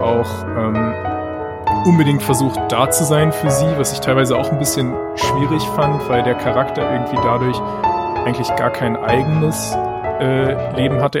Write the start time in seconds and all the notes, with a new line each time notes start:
Already playing: F#2 B4
0.15 A3
0.47 D#4
0.75 A4 D#5
1.05 D#4 F#5
1.40 A4
1.67 G#2 A5
2.01 G#3
2.28 E4 G#5
2.57 G#4 F#5
2.86 B4 E5
3.17 G#4 D#5
3.46 C#2 C#5
3.77 G#3
4.07 E4
4.34 G#4 E5
4.66 E4
4.92 G#4
5.21 B1 B5
5.54 G#3
5.82 G#4 G#5
6.13 D4 F#5
6.46 G#4 E5
6.81 D4 D5
7.16 B1 B5
7.53 G#3
7.84 F4 A5
8.16 G#4 G#5
8.49 C#5 F5
8.82 G#4
9.08 A1 G#5
9.44 A3
9.72 F#4 F#5
10.04 A4 E5
10.39 B1 D5
10.47 E5
10.56 D5
10.65 E5
10.74 B3 G4 D5
10.83 E5
10.91 D5